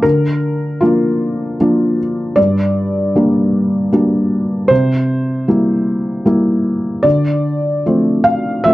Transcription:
felt piano
0.02 D3 A#4
0.81 F3 A#3 D4 F4
1.60 F3 A#3 D4
2.36 G2 D5
3.16 G3 A#3 D4
3.92 G3 A#3 D4
4.68 C3 C5
5.48 G3 A#3 E4
6.26 G3 A#3 E4
7.03 D3 D5
7.86 F3 A3 C4
8.24 F5
8.64 F3 A3 C4 E5

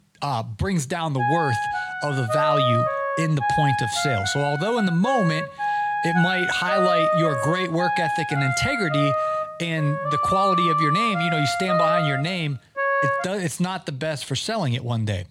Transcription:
accordion
1.19 G#5
1.74 F#5
2.29 D#5
2.86 C#5
3.40 G#5
3.96 F5
4.23 F#5
4.76 F#5
5.04 C#5
5.59 G#5
6.15 F#5
6.68 D#5
7.25 C#5
7.79 G#5
8.30 F#5
8.35 F5
8.90 D#5
9.78 C#5
10.05 D5
11.14 F5
11.69 D#5
11.96 F5
12.77 C#5
13.19 F5

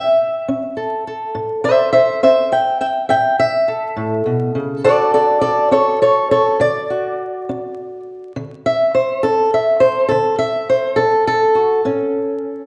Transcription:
steel-string acoustic guitar
Already playing: A2 E5
0.48 C#4
0.77 A4
1.07 A4
1.35 A2
1.64 C5 E5
1.93 C5 E5
2.23 C#4 C5 E5
2.52 E5 G5
2.81 E5 G5
3.09 A2 E5 G5
3.39 E5
3.68 A4
3.96 A2
4.26 B2
4.55 C#3
4.84 D3 D4 F#4 A4 D5
5.14 A4 D5
5.41 A4 D5
5.71 D4 A4 C#5
6.02 A4 C#5
6.31 A4 C#5
6.60 D3 D5
6.90 F#4
7.49 D4
8.36 D3
8.66 E5
8.95 C5
9.23 D4 A4
9.54 E5
9.80 C5
10.08 D3 A4
10.39 E5
10.69 C5
10.96 D4 A4
11.27 A4
11.55 F#4
11.85 A2 C#4

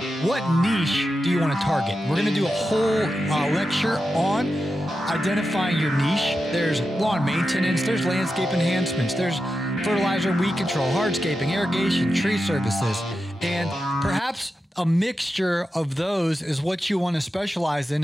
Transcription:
overdriven electric guitar
0.01 C3
0.63 G2
0.93 C#3
1.53 G2
2.15 D3
2.44 G2 D3 G3 B3 D4
3.36 G2 D3 G3 B3 D4
4.88 D3 F#3 A3 D4
5.80 D3 F#3 A3 D4
7.32 C3 G3 C4 E4
8.24 C3 G3 C4 E4
9.77 F3 A3 C4 F4
10.67 F3 A3 C4 F4
12.20 G2
12.81 A#2
13.11 G2
13.41 G2
13.71 C#3

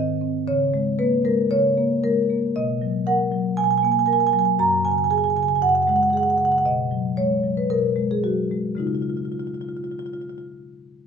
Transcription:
marimba
Already playing: G#2 D#3 C4 D#5
0.21 C4
0.47 C#3 C#5
0.74 G#3
0.99 A#3 B4
1.25 G#3 A#4
1.50 C#3 C#5
1.77 A#3
2.03 G#3 A#4
2.30 A#3
2.56 B2 D#5
2.82 F#3
3.07 A#4 F#5
3.32 F#3
3.57 B2 G#5
3.64 G#5
3.71 G#5
3.78 G#5
3.83 A#3 G#5
3.92 G#5
3.99 G#5
4.06 A#4 G#5
4.13 G#5
4.20 G#5
4.27 G#5
4.33 F#3 G#5
4.39 G#5
4.45 G#5
4.59 F#2 A#5
4.85 C#3 G#5
4.92 G#5
4.98 G#5
5.04 G#5
5.10 G#4 G#5
5.18 G#5
5.24 G#5
5.30 G#5
5.36 C#3 G#5
5.43 G#5
5.48 G#5
5.55 G#5
5.62 F#2 F#5
5.69 F#5
5.75 F#5
5.82 F#5
5.87 G#3 F#5
5.96 F#5
6.03 F#5
6.10 G#4 F#5
6.17 F#5
6.23 F#5
6.30 F#5
6.38 C#3 F#5
6.45 F#5
6.52 F#5
6.58 F#5
6.65 B2 D#5
6.91 F#3
7.17 G#3 C#5
7.43 F#3
7.57 B4
7.70 B2 A#4
7.96 G#3
8.11 G#4
8.24 F#3 F#4
8.51 G#3
8.75 C#3 G#3 D#4
8.80 F4
8.87 F4
8.95 F4
9.02 F4
9.09 F4
9.17 F4
9.25 F4
9.32 F4
9.39 F4
9.47 F4
9.54 F4
9.61 F4
9.69 F4
9.77 F4
9.84 F4
9.92 F4
9.99 F4
10.06 F4
10.13 F4
10.21 F4
10.29 F4
10.38 F4

